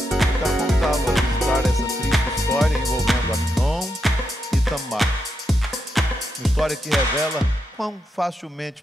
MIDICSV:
0, 0, Header, 1, 5, 480
1, 0, Start_track
1, 0, Tempo, 480000
1, 1651, Time_signature, 4, 2, 24, 8
1, 8218, End_track
2, 0, Start_track
2, 0, Title_t, "Violin section"
2, 0, Program_c, 0, 48
2, 0, Note_on_c, 0, 70, 89
2, 0, Note_on_c, 0, 82, 90
2, 5502, Note_off_c, 0, 70, 0
2, 5502, Note_off_c, 0, 82, 0
2, 8218, End_track
3, 0, Start_track
3, 0, Title_t, "Grand piano"
3, 0, Program_c, 1, 0
3, 110, Note_on_c, 1, 61, 74
3, 110, Note_on_c, 1, 66, 69
3, 110, Note_on_c, 1, 68, 69
3, 110, Note_on_c, 1, 70, 70
3, 110, Note_on_c, 1, 78, 81
3, 292, Note_off_c, 1, 61, 0
3, 292, Note_off_c, 1, 66, 0
3, 292, Note_off_c, 1, 68, 0
3, 292, Note_off_c, 1, 70, 0
3, 292, Note_off_c, 1, 78, 0
3, 450, Note_on_c, 1, 61, 88
3, 450, Note_on_c, 1, 66, 82
3, 450, Note_on_c, 1, 68, 85
3, 450, Note_on_c, 1, 70, 82
3, 450, Note_on_c, 1, 78, 101
3, 649, Note_off_c, 1, 61, 0
3, 649, Note_off_c, 1, 66, 0
3, 649, Note_off_c, 1, 68, 0
3, 649, Note_off_c, 1, 70, 0
3, 649, Note_off_c, 1, 78, 0
3, 691, Note_on_c, 1, 61, 90
3, 691, Note_on_c, 1, 66, 86
3, 691, Note_on_c, 1, 68, 82
3, 691, Note_on_c, 1, 70, 86
3, 691, Note_on_c, 1, 76, 101
3, 889, Note_off_c, 1, 61, 0
3, 889, Note_off_c, 1, 66, 0
3, 889, Note_off_c, 1, 68, 0
3, 889, Note_off_c, 1, 70, 0
3, 889, Note_off_c, 1, 76, 0
3, 1071, Note_on_c, 1, 61, 82
3, 1071, Note_on_c, 1, 66, 77
3, 1071, Note_on_c, 1, 68, 76
3, 1071, Note_on_c, 1, 70, 80
3, 1071, Note_on_c, 1, 80, 94
3, 1170, Note_off_c, 1, 61, 0
3, 1170, Note_off_c, 1, 66, 0
3, 1170, Note_off_c, 1, 68, 0
3, 1170, Note_off_c, 1, 70, 0
3, 1170, Note_off_c, 1, 80, 0
3, 1411, Note_on_c, 1, 63, 91
3, 1411, Note_on_c, 1, 66, 85
3, 1411, Note_on_c, 1, 68, 89
3, 1411, Note_on_c, 1, 71, 87
3, 1411, Note_on_c, 1, 78, 105
3, 1549, Note_off_c, 1, 63, 0
3, 1549, Note_off_c, 1, 66, 0
3, 1549, Note_off_c, 1, 68, 0
3, 1549, Note_off_c, 1, 71, 0
3, 1549, Note_off_c, 1, 78, 0
3, 8218, End_track
4, 0, Start_track
4, 0, Title_t, "FM bass"
4, 0, Program_c, 2, 39
4, 111, Note_on_c, 2, 30, 80
4, 424, Note_off_c, 2, 30, 0
4, 451, Note_on_c, 2, 30, 92
4, 567, Note_off_c, 2, 30, 0
4, 691, Note_on_c, 2, 30, 101
4, 1033, Note_off_c, 2, 30, 0
4, 1071, Note_on_c, 2, 28, 100
4, 1264, Note_off_c, 2, 28, 0
4, 1311, Note_on_c, 2, 32, 91
4, 1624, Note_off_c, 2, 32, 0
4, 1651, Note_on_c, 2, 32, 103
4, 1767, Note_off_c, 2, 32, 0
4, 2030, Note_on_c, 2, 32, 80
4, 2344, Note_off_c, 2, 32, 0
4, 2371, Note_on_c, 2, 32, 90
4, 2487, Note_off_c, 2, 32, 0
4, 2611, Note_on_c, 2, 32, 101
4, 2953, Note_off_c, 2, 32, 0
4, 2990, Note_on_c, 2, 30, 100
4, 3183, Note_off_c, 2, 30, 0
4, 3231, Note_on_c, 2, 40, 90
4, 3544, Note_off_c, 2, 40, 0
4, 8218, End_track
5, 0, Start_track
5, 0, Title_t, "Drums"
5, 110, Note_on_c, 9, 54, 54
5, 111, Note_on_c, 9, 42, 65
5, 116, Note_off_c, 9, 54, 0
5, 116, Note_on_c, 9, 54, 46
5, 209, Note_on_c, 9, 39, 114
5, 211, Note_off_c, 9, 42, 0
5, 211, Note_on_c, 9, 36, 124
5, 211, Note_on_c, 9, 42, 52
5, 211, Note_on_c, 9, 51, 72
5, 212, Note_off_c, 9, 54, 0
5, 212, Note_on_c, 9, 54, 43
5, 216, Note_off_c, 9, 54, 0
5, 216, Note_on_c, 9, 54, 35
5, 309, Note_off_c, 9, 39, 0
5, 311, Note_off_c, 9, 36, 0
5, 311, Note_off_c, 9, 42, 0
5, 311, Note_off_c, 9, 51, 0
5, 316, Note_off_c, 9, 54, 0
5, 351, Note_on_c, 9, 37, 70
5, 449, Note_on_c, 9, 54, 100
5, 451, Note_off_c, 9, 37, 0
5, 451, Note_on_c, 9, 46, 106
5, 456, Note_off_c, 9, 54, 0
5, 456, Note_on_c, 9, 54, 78
5, 551, Note_off_c, 9, 46, 0
5, 556, Note_off_c, 9, 54, 0
5, 588, Note_on_c, 9, 54, 51
5, 591, Note_on_c, 9, 42, 67
5, 592, Note_on_c, 9, 63, 62
5, 596, Note_off_c, 9, 54, 0
5, 596, Note_on_c, 9, 54, 48
5, 691, Note_off_c, 9, 42, 0
5, 691, Note_on_c, 9, 36, 125
5, 691, Note_on_c, 9, 42, 49
5, 691, Note_on_c, 9, 51, 67
5, 692, Note_off_c, 9, 63, 0
5, 696, Note_off_c, 9, 54, 0
5, 696, Note_on_c, 9, 54, 33
5, 791, Note_off_c, 9, 36, 0
5, 791, Note_off_c, 9, 42, 0
5, 791, Note_off_c, 9, 51, 0
5, 796, Note_off_c, 9, 54, 0
5, 828, Note_on_c, 9, 39, 36
5, 831, Note_on_c, 9, 37, 82
5, 928, Note_off_c, 9, 39, 0
5, 930, Note_on_c, 9, 54, 95
5, 931, Note_off_c, 9, 37, 0
5, 931, Note_on_c, 9, 46, 110
5, 936, Note_off_c, 9, 54, 0
5, 936, Note_on_c, 9, 54, 81
5, 1031, Note_off_c, 9, 46, 0
5, 1036, Note_off_c, 9, 54, 0
5, 1071, Note_on_c, 9, 42, 64
5, 1071, Note_on_c, 9, 54, 59
5, 1076, Note_off_c, 9, 54, 0
5, 1076, Note_on_c, 9, 54, 45
5, 1162, Note_off_c, 9, 54, 0
5, 1162, Note_on_c, 9, 54, 38
5, 1168, Note_on_c, 9, 39, 124
5, 1168, Note_on_c, 9, 63, 95
5, 1171, Note_off_c, 9, 42, 0
5, 1171, Note_on_c, 9, 36, 121
5, 1171, Note_on_c, 9, 42, 55
5, 1171, Note_on_c, 9, 51, 73
5, 1176, Note_off_c, 9, 54, 0
5, 1176, Note_on_c, 9, 54, 36
5, 1268, Note_off_c, 9, 39, 0
5, 1268, Note_off_c, 9, 63, 0
5, 1271, Note_off_c, 9, 36, 0
5, 1271, Note_off_c, 9, 42, 0
5, 1271, Note_off_c, 9, 51, 0
5, 1276, Note_off_c, 9, 54, 0
5, 1411, Note_on_c, 9, 46, 107
5, 1411, Note_on_c, 9, 54, 92
5, 1416, Note_off_c, 9, 54, 0
5, 1416, Note_on_c, 9, 54, 81
5, 1511, Note_off_c, 9, 46, 0
5, 1516, Note_off_c, 9, 54, 0
5, 1551, Note_on_c, 9, 42, 63
5, 1551, Note_on_c, 9, 54, 52
5, 1556, Note_off_c, 9, 54, 0
5, 1556, Note_on_c, 9, 54, 47
5, 1651, Note_off_c, 9, 42, 0
5, 1651, Note_on_c, 9, 36, 119
5, 1651, Note_on_c, 9, 42, 55
5, 1651, Note_on_c, 9, 51, 74
5, 1656, Note_off_c, 9, 54, 0
5, 1656, Note_on_c, 9, 54, 36
5, 1751, Note_off_c, 9, 36, 0
5, 1751, Note_off_c, 9, 42, 0
5, 1751, Note_off_c, 9, 51, 0
5, 1756, Note_off_c, 9, 54, 0
5, 1790, Note_on_c, 9, 63, 82
5, 1890, Note_off_c, 9, 63, 0
5, 1890, Note_on_c, 9, 54, 89
5, 1891, Note_on_c, 9, 46, 111
5, 1896, Note_off_c, 9, 54, 0
5, 1896, Note_on_c, 9, 54, 90
5, 1991, Note_off_c, 9, 46, 0
5, 1996, Note_off_c, 9, 54, 0
5, 2031, Note_on_c, 9, 42, 65
5, 2032, Note_on_c, 9, 54, 57
5, 2036, Note_off_c, 9, 54, 0
5, 2036, Note_on_c, 9, 54, 47
5, 2129, Note_on_c, 9, 39, 120
5, 2131, Note_off_c, 9, 42, 0
5, 2131, Note_on_c, 9, 36, 117
5, 2131, Note_on_c, 9, 42, 55
5, 2131, Note_on_c, 9, 51, 75
5, 2136, Note_off_c, 9, 54, 0
5, 2136, Note_on_c, 9, 54, 35
5, 2229, Note_off_c, 9, 39, 0
5, 2231, Note_off_c, 9, 36, 0
5, 2231, Note_off_c, 9, 42, 0
5, 2231, Note_off_c, 9, 51, 0
5, 2236, Note_off_c, 9, 54, 0
5, 2271, Note_on_c, 9, 37, 67
5, 2371, Note_off_c, 9, 37, 0
5, 2371, Note_on_c, 9, 46, 100
5, 2376, Note_on_c, 9, 54, 96
5, 2471, Note_off_c, 9, 46, 0
5, 2476, Note_off_c, 9, 54, 0
5, 2511, Note_on_c, 9, 42, 68
5, 2513, Note_on_c, 9, 63, 66
5, 2514, Note_on_c, 9, 54, 50
5, 2516, Note_off_c, 9, 54, 0
5, 2516, Note_on_c, 9, 54, 48
5, 2611, Note_off_c, 9, 42, 0
5, 2611, Note_on_c, 9, 36, 121
5, 2611, Note_on_c, 9, 42, 52
5, 2611, Note_on_c, 9, 51, 70
5, 2613, Note_off_c, 9, 63, 0
5, 2616, Note_off_c, 9, 54, 0
5, 2616, Note_on_c, 9, 54, 34
5, 2711, Note_off_c, 9, 36, 0
5, 2711, Note_off_c, 9, 42, 0
5, 2711, Note_off_c, 9, 51, 0
5, 2716, Note_off_c, 9, 54, 0
5, 2751, Note_on_c, 9, 37, 81
5, 2850, Note_on_c, 9, 54, 102
5, 2851, Note_off_c, 9, 37, 0
5, 2851, Note_on_c, 9, 46, 104
5, 2856, Note_off_c, 9, 54, 0
5, 2856, Note_on_c, 9, 54, 83
5, 2951, Note_off_c, 9, 46, 0
5, 2956, Note_off_c, 9, 54, 0
5, 2991, Note_on_c, 9, 42, 66
5, 2992, Note_on_c, 9, 54, 53
5, 2996, Note_off_c, 9, 54, 0
5, 2996, Note_on_c, 9, 54, 46
5, 3089, Note_on_c, 9, 39, 122
5, 3091, Note_off_c, 9, 42, 0
5, 3091, Note_on_c, 9, 36, 115
5, 3091, Note_on_c, 9, 42, 55
5, 3091, Note_on_c, 9, 51, 74
5, 3094, Note_off_c, 9, 54, 0
5, 3094, Note_on_c, 9, 54, 42
5, 3094, Note_on_c, 9, 63, 90
5, 3096, Note_off_c, 9, 54, 0
5, 3096, Note_on_c, 9, 54, 37
5, 3189, Note_off_c, 9, 39, 0
5, 3191, Note_off_c, 9, 36, 0
5, 3191, Note_off_c, 9, 42, 0
5, 3191, Note_off_c, 9, 51, 0
5, 3194, Note_off_c, 9, 63, 0
5, 3196, Note_off_c, 9, 54, 0
5, 3331, Note_on_c, 9, 46, 102
5, 3336, Note_on_c, 9, 54, 81
5, 3338, Note_off_c, 9, 54, 0
5, 3338, Note_on_c, 9, 54, 93
5, 3431, Note_off_c, 9, 46, 0
5, 3438, Note_off_c, 9, 54, 0
5, 3471, Note_on_c, 9, 42, 66
5, 3474, Note_on_c, 9, 54, 54
5, 3476, Note_off_c, 9, 54, 0
5, 3476, Note_on_c, 9, 54, 46
5, 3571, Note_off_c, 9, 42, 0
5, 3571, Note_on_c, 9, 36, 119
5, 3571, Note_on_c, 9, 42, 58
5, 3571, Note_on_c, 9, 51, 70
5, 3576, Note_off_c, 9, 54, 0
5, 3576, Note_on_c, 9, 54, 35
5, 3671, Note_off_c, 9, 36, 0
5, 3671, Note_off_c, 9, 42, 0
5, 3671, Note_off_c, 9, 51, 0
5, 3676, Note_off_c, 9, 54, 0
5, 3811, Note_on_c, 9, 46, 108
5, 3816, Note_on_c, 9, 54, 91
5, 3911, Note_off_c, 9, 46, 0
5, 3916, Note_off_c, 9, 54, 0
5, 3951, Note_on_c, 9, 42, 69
5, 3956, Note_on_c, 9, 54, 49
5, 4048, Note_on_c, 9, 39, 123
5, 4051, Note_off_c, 9, 42, 0
5, 4051, Note_on_c, 9, 36, 114
5, 4051, Note_on_c, 9, 42, 56
5, 4051, Note_on_c, 9, 51, 74
5, 4056, Note_off_c, 9, 54, 0
5, 4056, Note_on_c, 9, 54, 36
5, 4148, Note_off_c, 9, 39, 0
5, 4151, Note_off_c, 9, 36, 0
5, 4151, Note_off_c, 9, 42, 0
5, 4151, Note_off_c, 9, 51, 0
5, 4156, Note_off_c, 9, 54, 0
5, 4190, Note_on_c, 9, 37, 66
5, 4290, Note_off_c, 9, 37, 0
5, 4291, Note_on_c, 9, 46, 105
5, 4296, Note_on_c, 9, 54, 87
5, 4391, Note_off_c, 9, 46, 0
5, 4396, Note_off_c, 9, 54, 0
5, 4430, Note_on_c, 9, 42, 70
5, 4436, Note_on_c, 9, 54, 49
5, 4530, Note_off_c, 9, 42, 0
5, 4531, Note_on_c, 9, 36, 120
5, 4531, Note_on_c, 9, 42, 53
5, 4531, Note_on_c, 9, 51, 69
5, 4536, Note_off_c, 9, 54, 0
5, 4536, Note_on_c, 9, 54, 34
5, 4631, Note_off_c, 9, 36, 0
5, 4631, Note_off_c, 9, 42, 0
5, 4631, Note_off_c, 9, 51, 0
5, 4636, Note_off_c, 9, 54, 0
5, 4668, Note_on_c, 9, 39, 37
5, 4670, Note_on_c, 9, 37, 75
5, 4768, Note_off_c, 9, 39, 0
5, 4770, Note_off_c, 9, 37, 0
5, 4771, Note_on_c, 9, 46, 103
5, 4776, Note_on_c, 9, 54, 83
5, 4871, Note_off_c, 9, 46, 0
5, 4876, Note_off_c, 9, 54, 0
5, 4910, Note_on_c, 9, 42, 70
5, 4916, Note_on_c, 9, 54, 47
5, 5008, Note_on_c, 9, 39, 121
5, 5010, Note_off_c, 9, 42, 0
5, 5011, Note_on_c, 9, 36, 116
5, 5011, Note_on_c, 9, 42, 58
5, 5011, Note_on_c, 9, 51, 73
5, 5015, Note_off_c, 9, 54, 0
5, 5016, Note_on_c, 9, 54, 38
5, 5108, Note_off_c, 9, 39, 0
5, 5111, Note_off_c, 9, 36, 0
5, 5111, Note_off_c, 9, 42, 0
5, 5111, Note_off_c, 9, 51, 0
5, 5116, Note_off_c, 9, 54, 0
5, 5251, Note_on_c, 9, 46, 99
5, 5256, Note_on_c, 9, 54, 83
5, 5351, Note_off_c, 9, 46, 0
5, 5356, Note_off_c, 9, 54, 0
5, 5391, Note_on_c, 9, 42, 68
5, 5396, Note_on_c, 9, 54, 48
5, 5491, Note_off_c, 9, 42, 0
5, 5491, Note_on_c, 9, 36, 121
5, 5491, Note_on_c, 9, 42, 56
5, 5491, Note_on_c, 9, 51, 68
5, 5496, Note_off_c, 9, 54, 0
5, 5496, Note_on_c, 9, 54, 35
5, 5591, Note_off_c, 9, 36, 0
5, 5591, Note_off_c, 9, 42, 0
5, 5591, Note_off_c, 9, 51, 0
5, 5596, Note_off_c, 9, 54, 0
5, 5628, Note_on_c, 9, 39, 37
5, 5728, Note_off_c, 9, 39, 0
5, 5731, Note_on_c, 9, 37, 63
5, 5731, Note_on_c, 9, 46, 107
5, 5736, Note_on_c, 9, 54, 86
5, 5831, Note_off_c, 9, 37, 0
5, 5831, Note_off_c, 9, 46, 0
5, 5836, Note_off_c, 9, 54, 0
5, 5870, Note_on_c, 9, 42, 70
5, 5876, Note_on_c, 9, 54, 47
5, 5969, Note_on_c, 9, 39, 125
5, 5970, Note_off_c, 9, 42, 0
5, 5971, Note_on_c, 9, 36, 117
5, 5971, Note_on_c, 9, 42, 56
5, 5971, Note_on_c, 9, 51, 66
5, 5976, Note_off_c, 9, 54, 0
5, 5976, Note_on_c, 9, 54, 37
5, 6069, Note_off_c, 9, 39, 0
5, 6071, Note_off_c, 9, 36, 0
5, 6071, Note_off_c, 9, 42, 0
5, 6071, Note_off_c, 9, 51, 0
5, 6076, Note_off_c, 9, 54, 0
5, 6111, Note_on_c, 9, 37, 65
5, 6211, Note_off_c, 9, 37, 0
5, 6211, Note_on_c, 9, 46, 105
5, 6216, Note_on_c, 9, 54, 85
5, 6311, Note_off_c, 9, 46, 0
5, 6316, Note_off_c, 9, 54, 0
5, 6350, Note_on_c, 9, 42, 71
5, 6356, Note_on_c, 9, 54, 46
5, 6450, Note_off_c, 9, 42, 0
5, 6450, Note_on_c, 9, 42, 55
5, 6450, Note_on_c, 9, 51, 66
5, 6451, Note_on_c, 9, 36, 119
5, 6456, Note_off_c, 9, 54, 0
5, 6456, Note_on_c, 9, 54, 35
5, 6550, Note_off_c, 9, 42, 0
5, 6550, Note_off_c, 9, 51, 0
5, 6551, Note_off_c, 9, 36, 0
5, 6556, Note_off_c, 9, 54, 0
5, 6591, Note_on_c, 9, 37, 75
5, 6691, Note_off_c, 9, 37, 0
5, 6691, Note_on_c, 9, 46, 106
5, 6696, Note_on_c, 9, 54, 82
5, 6791, Note_off_c, 9, 46, 0
5, 6796, Note_off_c, 9, 54, 0
5, 6831, Note_on_c, 9, 42, 70
5, 6836, Note_on_c, 9, 54, 47
5, 6929, Note_on_c, 9, 39, 127
5, 6931, Note_off_c, 9, 42, 0
5, 6931, Note_on_c, 9, 36, 118
5, 6931, Note_on_c, 9, 42, 61
5, 6931, Note_on_c, 9, 51, 70
5, 6936, Note_off_c, 9, 54, 0
5, 6936, Note_on_c, 9, 54, 36
5, 7029, Note_off_c, 9, 39, 0
5, 7031, Note_off_c, 9, 36, 0
5, 7031, Note_off_c, 9, 42, 0
5, 7031, Note_off_c, 9, 51, 0
5, 7036, Note_off_c, 9, 54, 0
5, 7171, Note_on_c, 9, 46, 106
5, 7176, Note_on_c, 9, 54, 82
5, 7271, Note_off_c, 9, 46, 0
5, 7276, Note_off_c, 9, 54, 0
5, 7311, Note_on_c, 9, 42, 70
5, 7316, Note_on_c, 9, 54, 47
5, 7411, Note_off_c, 9, 42, 0
5, 7411, Note_on_c, 9, 36, 109
5, 7416, Note_off_c, 9, 54, 0
5, 7511, Note_off_c, 9, 36, 0
5, 8218, End_track
0, 0, End_of_file